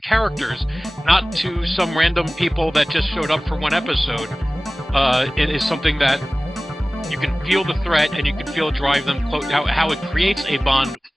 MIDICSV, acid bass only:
0, 0, Header, 1, 2, 480
1, 0, Start_track
1, 0, Key_signature, -1, "minor"
1, 0, Tempo, 476190
1, 133, Time_signature, 4, 2, 24, 8
1, 11042, End_track
2, 0, Start_track
2, 0, Title_t, "Acid bass"
2, 0, Program_c, 0, 38
2, 133, Note_on_c, 0, 50, 75
2, 205, Note_off_c, 0, 50, 0
2, 264, Note_on_c, 0, 50, 71
2, 372, Note_on_c, 0, 65, 93
2, 387, Note_off_c, 0, 50, 0
2, 416, Note_off_c, 0, 65, 0
2, 503, Note_on_c, 0, 48, 97
2, 539, Note_off_c, 0, 48, 0
2, 613, Note_on_c, 0, 50, 74
2, 745, Note_on_c, 0, 55, 97
2, 760, Note_off_c, 0, 50, 0
2, 804, Note_off_c, 0, 55, 0
2, 852, Note_on_c, 0, 57, 76
2, 896, Note_off_c, 0, 57, 0
2, 985, Note_on_c, 0, 50, 72
2, 1021, Note_off_c, 0, 50, 0
2, 1093, Note_on_c, 0, 55, 75
2, 1165, Note_off_c, 0, 55, 0
2, 1225, Note_on_c, 0, 57, 74
2, 1333, Note_on_c, 0, 50, 71
2, 1348, Note_off_c, 0, 57, 0
2, 1376, Note_off_c, 0, 50, 0
2, 1465, Note_on_c, 0, 48, 102
2, 1500, Note_off_c, 0, 48, 0
2, 1573, Note_on_c, 0, 53, 92
2, 1705, Note_on_c, 0, 55, 86
2, 1720, Note_off_c, 0, 53, 0
2, 1764, Note_off_c, 0, 55, 0
2, 1812, Note_on_c, 0, 57, 70
2, 1945, Note_on_c, 0, 62, 79
2, 1960, Note_off_c, 0, 57, 0
2, 1980, Note_off_c, 0, 62, 0
2, 2052, Note_on_c, 0, 50, 78
2, 2125, Note_off_c, 0, 50, 0
2, 2185, Note_on_c, 0, 50, 68
2, 2292, Note_on_c, 0, 65, 97
2, 2307, Note_off_c, 0, 50, 0
2, 2336, Note_off_c, 0, 65, 0
2, 2425, Note_on_c, 0, 48, 93
2, 2460, Note_off_c, 0, 48, 0
2, 2533, Note_on_c, 0, 50, 77
2, 2665, Note_on_c, 0, 55, 95
2, 2681, Note_off_c, 0, 50, 0
2, 2724, Note_off_c, 0, 55, 0
2, 2772, Note_on_c, 0, 57, 70
2, 2816, Note_off_c, 0, 57, 0
2, 2905, Note_on_c, 0, 50, 71
2, 2940, Note_off_c, 0, 50, 0
2, 3013, Note_on_c, 0, 55, 76
2, 3085, Note_off_c, 0, 55, 0
2, 3146, Note_on_c, 0, 57, 76
2, 3254, Note_on_c, 0, 50, 68
2, 3269, Note_off_c, 0, 57, 0
2, 3297, Note_off_c, 0, 50, 0
2, 3387, Note_on_c, 0, 48, 95
2, 3421, Note_off_c, 0, 48, 0
2, 3494, Note_on_c, 0, 53, 97
2, 3626, Note_on_c, 0, 55, 86
2, 3641, Note_off_c, 0, 53, 0
2, 3684, Note_off_c, 0, 55, 0
2, 3733, Note_on_c, 0, 57, 74
2, 3865, Note_on_c, 0, 62, 75
2, 3880, Note_off_c, 0, 57, 0
2, 3901, Note_off_c, 0, 62, 0
2, 3973, Note_on_c, 0, 50, 78
2, 4045, Note_off_c, 0, 50, 0
2, 4105, Note_on_c, 0, 50, 76
2, 4213, Note_on_c, 0, 65, 98
2, 4228, Note_off_c, 0, 50, 0
2, 4256, Note_off_c, 0, 65, 0
2, 4344, Note_on_c, 0, 48, 97
2, 4380, Note_off_c, 0, 48, 0
2, 4452, Note_on_c, 0, 50, 81
2, 4586, Note_on_c, 0, 55, 97
2, 4601, Note_off_c, 0, 50, 0
2, 4645, Note_off_c, 0, 55, 0
2, 4694, Note_on_c, 0, 57, 72
2, 4737, Note_off_c, 0, 57, 0
2, 4826, Note_on_c, 0, 50, 73
2, 4861, Note_off_c, 0, 50, 0
2, 4933, Note_on_c, 0, 55, 78
2, 5005, Note_off_c, 0, 55, 0
2, 5065, Note_on_c, 0, 57, 73
2, 5173, Note_on_c, 0, 50, 70
2, 5188, Note_off_c, 0, 57, 0
2, 5216, Note_off_c, 0, 50, 0
2, 5305, Note_on_c, 0, 48, 97
2, 5341, Note_off_c, 0, 48, 0
2, 5413, Note_on_c, 0, 53, 97
2, 5544, Note_on_c, 0, 55, 90
2, 5559, Note_off_c, 0, 53, 0
2, 5604, Note_off_c, 0, 55, 0
2, 5652, Note_on_c, 0, 57, 74
2, 5784, Note_on_c, 0, 62, 79
2, 5800, Note_off_c, 0, 57, 0
2, 5820, Note_off_c, 0, 62, 0
2, 5892, Note_on_c, 0, 50, 77
2, 5965, Note_off_c, 0, 50, 0
2, 6025, Note_on_c, 0, 50, 75
2, 6131, Note_on_c, 0, 65, 97
2, 6146, Note_off_c, 0, 50, 0
2, 6176, Note_off_c, 0, 65, 0
2, 6264, Note_on_c, 0, 48, 100
2, 6300, Note_off_c, 0, 48, 0
2, 6372, Note_on_c, 0, 50, 73
2, 6504, Note_on_c, 0, 55, 94
2, 6519, Note_off_c, 0, 50, 0
2, 6564, Note_off_c, 0, 55, 0
2, 6613, Note_on_c, 0, 57, 70
2, 6656, Note_off_c, 0, 57, 0
2, 6746, Note_on_c, 0, 50, 71
2, 6781, Note_off_c, 0, 50, 0
2, 6854, Note_on_c, 0, 55, 77
2, 6926, Note_off_c, 0, 55, 0
2, 6986, Note_on_c, 0, 57, 75
2, 7093, Note_on_c, 0, 50, 72
2, 7108, Note_off_c, 0, 57, 0
2, 7165, Note_off_c, 0, 50, 0
2, 7226, Note_on_c, 0, 48, 76
2, 7314, Note_off_c, 0, 48, 0
2, 7333, Note_on_c, 0, 53, 97
2, 7442, Note_off_c, 0, 53, 0
2, 7466, Note_on_c, 0, 50, 68
2, 7525, Note_off_c, 0, 50, 0
2, 7574, Note_on_c, 0, 62, 101
2, 7646, Note_off_c, 0, 62, 0
2, 7706, Note_on_c, 0, 50, 103
2, 7794, Note_off_c, 0, 50, 0
2, 7815, Note_on_c, 0, 55, 79
2, 7886, Note_off_c, 0, 55, 0
2, 7947, Note_on_c, 0, 55, 72
2, 8055, Note_on_c, 0, 58, 101
2, 8070, Note_off_c, 0, 55, 0
2, 8097, Note_off_c, 0, 58, 0
2, 8186, Note_on_c, 0, 53, 97
2, 8221, Note_off_c, 0, 53, 0
2, 8294, Note_on_c, 0, 55, 81
2, 8427, Note_on_c, 0, 60, 96
2, 8442, Note_off_c, 0, 55, 0
2, 8485, Note_off_c, 0, 60, 0
2, 8534, Note_on_c, 0, 62, 77
2, 8577, Note_off_c, 0, 62, 0
2, 8667, Note_on_c, 0, 55, 76
2, 8701, Note_off_c, 0, 55, 0
2, 8774, Note_on_c, 0, 60, 77
2, 8846, Note_off_c, 0, 60, 0
2, 8906, Note_on_c, 0, 62, 74
2, 9013, Note_on_c, 0, 55, 72
2, 9028, Note_off_c, 0, 62, 0
2, 9057, Note_off_c, 0, 55, 0
2, 9145, Note_on_c, 0, 53, 100
2, 9180, Note_off_c, 0, 53, 0
2, 9253, Note_on_c, 0, 58, 91
2, 9386, Note_on_c, 0, 60, 91
2, 9401, Note_off_c, 0, 58, 0
2, 9444, Note_off_c, 0, 60, 0
2, 9492, Note_on_c, 0, 62, 73
2, 9625, Note_on_c, 0, 67, 77
2, 9640, Note_off_c, 0, 62, 0
2, 9661, Note_off_c, 0, 67, 0
2, 9733, Note_on_c, 0, 55, 80
2, 9805, Note_off_c, 0, 55, 0
2, 9864, Note_on_c, 0, 55, 69
2, 9972, Note_on_c, 0, 58, 96
2, 9987, Note_off_c, 0, 55, 0
2, 10016, Note_off_c, 0, 58, 0
2, 10104, Note_on_c, 0, 53, 100
2, 10140, Note_off_c, 0, 53, 0
2, 10213, Note_on_c, 0, 55, 80
2, 10344, Note_on_c, 0, 60, 96
2, 10360, Note_off_c, 0, 55, 0
2, 10404, Note_off_c, 0, 60, 0
2, 10452, Note_on_c, 0, 62, 71
2, 10496, Note_off_c, 0, 62, 0
2, 10584, Note_on_c, 0, 55, 72
2, 10620, Note_off_c, 0, 55, 0
2, 10692, Note_on_c, 0, 60, 81
2, 10765, Note_off_c, 0, 60, 0
2, 10825, Note_on_c, 0, 62, 75
2, 10931, Note_on_c, 0, 55, 71
2, 10946, Note_off_c, 0, 62, 0
2, 10976, Note_off_c, 0, 55, 0
2, 11042, End_track
0, 0, End_of_file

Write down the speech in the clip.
characters, not to some random people that just showed up for one episode, uh, it is something that you can feel the threat and you can feel drive them close, how, how it creates a bond